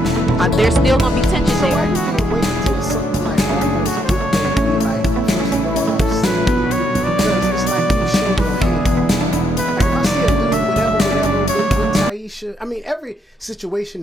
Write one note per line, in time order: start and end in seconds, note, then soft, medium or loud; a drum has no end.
0.00 1.00 E3 medium
0.00 0.96 B3 medium
0.00 0.26 E4 medium
0.00 0.27 A4 medium
0.00 0.96 A4 medium
0.00 0.96 B4 medium
0.00 0.96 E5 medium
0.00 0.96 B5 medium
0.05 0.22 E1 loud
0.05 snare medium
0.16 0.26 A3 medium
0.28 0.45 E1 loud
0.28 0.51 C#4 medium
0.28 0.51 A4 medium
0.28 muted clean electric guitar stroke soft
0.28 high tom medium
0.40 0.50 A3 medium
0.52 0.69 E1 loud
0.52 0.75 E4 medium
0.52 0.75 C#5 medium
0.52 muted clean electric guitar stroke soft
0.52 tambourine medium
0.64 0.74 B3 medium
0.64 mid tom medium
0.76 0.93 F#1 medium
0.76 0.86 C#4 medium
0.76 0.98 D4 medium
0.76 1.00 B4 medium
0.76 floor tom loud
0.88 floor tom loud
0.99 1.17 E1 loud
0.99 2.65 D3 medium
0.99 1.67 E3 medium
0.99 2.62 G#3 medium
0.99 2.65 G#3 medium
0.99 2.65 B3 medium
0.99 2.63 D4 medium
0.99 1.10 E4 medium
0.99 2.65 E4 medium
0.99 2.63 E4 medium
0.99 2.64 B4 medium
0.99 kick loud
0.99 crash medium
1.23 1.41 E1 medium
1.23 muted clean electric guitar stroke soft
1.23 kick medium
1.23 closed hi-hat medium
1.35 1.45 B3 medium
1.47 1.65 E1 medium
1.47 1.97 G#4 loud
1.47 muted clean electric guitar stroke soft
1.47 snare loud
1.47 closed hi-hat medium
1.47 tambourine medium
1.59 1.69 D4 medium
1.71 1.97 E1 medium
1.71 1.81 D4 medium
1.71 closed hi-hat medium
1.95 2.12 F#4 medium
1.95 closed hi-hat medium
2.07 2.17 B3 medium
2.13 2.21 G4 medium
2.18 2.36 E1 medium
2.18 2.91 G#4 medium
2.18 muted clean electric guitar stroke soft
2.18 kick medium
2.18 closed hi-hat medium
2.30 2.40 B3 medium
2.42 2.60 E1 loud
2.42 snare loud
2.42 closed hi-hat medium
2.42 tambourine medium
2.65 3.01 F#1 medium
2.65 4.55 D3 medium
2.65 4.55 F#3 medium
2.65 4.52 A3 medium
2.65 4.55 A3 medium
2.65 2.76 C#4 medium
2.65 4.53 D4 medium
2.65 4.55 D4 medium
2.65 4.53 F#4 medium
2.65 2.73 C5 medium
2.65 kick loud
2.65 closed hi-hat medium
2.73 4.57 C#5 medium
2.90 3.00 D4 medium
2.90 closed hi-hat medium
3.14 3.31 F#1 medium
3.14 muted clean electric guitar stroke soft
3.14 closed hi-hat medium
3.26 3.35 A3 medium
3.37 3.55 F#1 loud
3.37 3.88 G#4 medium
3.37 muted clean electric guitar stroke soft
3.37 snare loud
3.37 closed hi-hat medium
3.37 tambourine medium
3.49 3.59 C#4 medium
3.61 3.87 F#1 medium
3.61 3.71 C#4 medium
3.61 closed hi-hat medium
3.86 4.03 F#4 medium
3.86 closed hi-hat medium
3.97 4.07 A3 medium
4.03 4.12 C5 medium
4.09 4.26 F#1 loud
4.09 4.81 C#5 loud
4.09 muted clean electric guitar stroke soft
4.09 kick medium
4.09 closed hi-hat medium
4.21 4.31 A3 medium
4.33 4.50 F#1 medium
4.33 muted clean electric guitar stroke soft
4.33 snare loud
4.33 closed hi-hat medium
4.33 tambourine medium
4.45 4.55 B3 medium
4.56 4.91 A1 medium
4.56 5.24 A2 medium
4.56 6.45 C#3 medium
4.56 6.45 E3 medium
4.56 5.73 A3 medium
4.56 6.45 A3 medium
4.56 5.73 C#4 medium
4.56 4.66 C#4 medium
4.56 6.45 E4 medium
4.56 5.74 E4 medium
4.56 5.74 C#5 medium
4.56 kick loud
4.56 closed hi-hat medium
4.80 4.90 A3 medium
4.80 closed hi-hat medium
5.04 5.22 A1 loud
5.04 muted clean electric guitar stroke soft
5.04 kick medium
5.04 closed hi-hat medium
5.16 5.26 B3 medium
5.28 5.46 A1 loud
5.28 muted clean electric guitar stroke soft
5.28 snare loud
5.28 closed hi-hat medium
5.28 tambourine medium
5.40 5.50 C#4 medium
5.52 5.78 A1 medium
5.52 5.62 C#4 medium
5.52 closed hi-hat medium
5.75 6.47 A3 medium
5.75 6.47 C#4 medium
5.75 6.47 E4 medium
5.75 6.48 C#5 medium
5.75 closed hi-hat medium
5.88 5.97 A3 medium
5.99 6.17 A1 medium
5.99 6.26 A4 medium
5.99 muted clean electric guitar stroke soft
5.99 kick medium
5.99 closed hi-hat medium
6.11 6.21 A3 medium
6.24 6.41 A1 medium
6.24 6.74 B4 loud
6.24 snare loud
6.24 closed hi-hat medium
6.24 tambourine medium
6.46 6.82 B1 medium
6.46 7.15 B2 medium
6.46 10.24 D3 medium
6.46 8.59 F#3 medium
6.46 8.33 B3 medium
6.46 6.57 B3 medium
6.46 8.59 B3 medium
6.46 8.34 D4 medium
6.46 8.59 F#4 medium
6.46 8.34 F#4 medium
6.46 8.35 B4 medium
6.46 kick loud
6.46 closed hi-hat medium
6.71 6.81 B3 medium
6.71 7.05 C#5 loud
6.71 closed hi-hat medium
6.95 7.12 B1 loud
6.95 muted clean electric guitar stroke soft
6.95 closed hi-hat medium
7.04 7.16 E3 medium
7.04 7.53 D5 loud
7.18 7.36 B1 loud
7.18 muted clean electric guitar stroke soft
7.18 snare loud
7.18 closed hi-hat medium
7.18 tambourine medium
7.30 7.40 F#3 medium
7.42 7.68 B1 medium
7.42 7.52 F#3 medium
7.42 closed hi-hat medium
7.52 7.69 C#5 medium
7.67 8.41 D5 loud
7.67 closed hi-hat medium
7.78 7.88 E3 medium
7.90 8.07 B1 medium
7.90 muted clean electric guitar stroke soft
7.90 kick medium
7.90 closed hi-hat medium
8.02 8.12 E3 medium
8.14 8.31 B1 medium
8.14 muted clean electric guitar stroke soft
8.14 snare loud
8.14 closed hi-hat medium
8.14 tambourine medium
8.26 8.36 F#3 medium
8.37 8.55 B1 medium
8.37 8.47 G#3 medium
8.37 8.65 B4 medium
8.37 kick medium
8.37 open hi-hat medium
8.61 8.79 E1 loud
8.61 9.29 E3 medium
8.61 10.27 G#3 medium
8.61 10.24 B3 medium
8.61 10.27 B3 medium
8.61 8.71 E4 medium
8.61 10.25 E4 medium
8.61 10.27 E4 medium
8.61 10.25 G#4 medium
8.61 9.10 G#4 medium
8.61 10.26 D5 medium
8.61 kick loud
8.61 closed hi-hat medium
8.85 9.03 E1 loud
8.85 muted clean electric guitar stroke soft
8.85 kick medium
8.85 closed hi-hat medium
8.97 9.07 B3 medium
9.09 9.26 E1 loud
9.09 muted clean electric guitar stroke soft
9.09 snare loud
9.09 closed hi-hat medium
9.09 tambourine medium
9.21 9.31 D4 medium
9.33 9.59 E1 medium
9.33 9.43 D4 medium
9.33 closed hi-hat medium
9.57 9.84 B4 loud
9.57 closed hi-hat medium
9.68 9.78 B3 medium
9.80 9.98 E1 medium
9.80 10.05 C#5 medium
9.80 muted clean electric guitar stroke soft
9.80 kick medium
9.80 closed hi-hat medium
9.92 10.02 B3 medium
10.04 10.22 E1 loud
10.04 10.55 D5 loud
10.04 snare loud
10.04 closed hi-hat medium
10.04 tambourine medium
10.27 10.63 F#1 medium
10.27 12.10 D3 medium
10.27 12.10 F#3 medium
10.27 12.10 A3 medium
10.27 10.38 C#4 medium
10.27 12.10 D4 medium
10.27 12.10 F#4 medium
10.27 12.10 C#5 medium
10.27 kick loud
10.27 closed hi-hat medium
10.52 10.62 D4 medium
10.52 11.03 E5 loud
10.52 closed hi-hat medium
10.76 10.93 F#1 medium
10.76 muted clean electric guitar stroke soft
10.76 closed hi-hat medium
10.88 10.97 A3 medium
11.00 11.17 F#1 loud
11.00 11.24 D5 loud
11.00 muted clean electric guitar stroke soft
11.00 snare loud
11.00 closed hi-hat medium
11.00 tambourine medium
11.12 11.21 C#4 medium
11.23 11.49 F#1 medium
11.23 11.33 C#4 medium
11.23 11.46 D5 medium
11.23 closed hi-hat medium
11.48 11.98 C#5 loud
11.48 closed hi-hat medium
11.59 11.69 A3 medium
11.71 11.88 F#1 loud
11.71 muted clean electric guitar stroke soft
11.71 kick medium
11.71 closed hi-hat medium
11.83 11.93 A3 medium
11.95 12.10 F#1 medium
11.95 12.10 D5 loud
11.95 muted clean electric guitar stroke soft
11.95 snare loud
11.95 closed hi-hat medium
11.95 tambourine medium